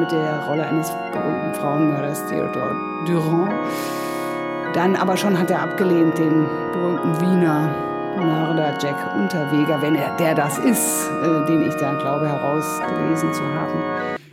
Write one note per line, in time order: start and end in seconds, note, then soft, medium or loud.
0.00 1.12 A#1 medium
0.00 1.12 A#2 medium
0.00 1.12 F#3 soft
0.00 1.12 A#3 soft
0.00 1.12 C#4 soft
0.00 0.53 F#5 loud
0.56 1.07 F5 medium
1.15 3.46 B1 medium
1.15 3.46 B2 medium
1.15 3.46 F#3 soft
1.15 3.46 G#3 soft
1.15 3.46 D#4 soft
1.15 2.30 D#5 loud
2.33 3.46 D#5 loud
3.49 8.18 C#3 medium
3.49 8.18 F3 soft
3.49 8.18 B3 soft
3.49 8.18 D#4 soft
3.49 4.63 C#5 loud
4.65 5.80 B4 medium
5.81 6.95 A#4 loud
6.98 8.17 G#4 medium
8.21 10.51 F#1 medium
8.21 10.51 F#2 medium
8.21 10.51 F#3 medium
8.21 10.51 A#3 medium
8.21 10.51 C#4 medium
8.21 9.93 F#5 loud
9.98 10.47 F5 loud
10.55 12.81 D#1 medium
10.55 12.81 D#2 medium
10.55 12.81 F#3 medium
10.55 12.81 A#3 medium
10.55 12.81 D#4 medium
10.55 11.66 D#5 loud
11.68 12.80 D#5 loud
12.83 14.17 G#1 medium
12.83 14.17 G#2 medium
12.83 14.17 F#3 medium
12.83 14.17 B3 medium
12.83 14.17 D#4 medium
12.83 13.97 C#5 loud
14.00 14.17 B4 loud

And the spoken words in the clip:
mit der Rolle eines berühmten Frauenmörders, Theodore Durand. Dann aber schon hat er abgelehnt den berühmten Wiener Mörder Jack Unterweger, wenn er der das ist, äh, den ich da glaube herausgelesen zu haben.